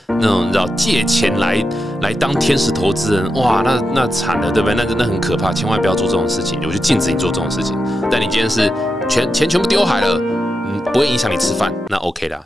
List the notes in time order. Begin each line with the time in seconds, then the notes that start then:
0.09 A#1 A#2 D3 F3 A#3 D4 F4 A#4
1.22 A#3 D4 F4 C5
2.35 D#2 D#3 G3 A#3 D#4 F4 G4
3.49 A#3 D#4 F4 A4
4.34 D2 D3 F3 A#3 D4 F4 A#4
5.76 A#3 C4 F4 A#4
5.83 D4
6.89 C2 C3 G3 C4 D#4 G4 A#4
8.03 C4 D#4 G4 A4
8.59 D#4 D#5
9.01 C4 C5
9.15 F3 A#3 D4
9.58 A#3 A#4
9.73 C4 C5
10.01 A#3 A#4
10.29 F3 A#3 D4
10.86 D4 D5
11.29 C4 C5
11.42 F3 G3 D#4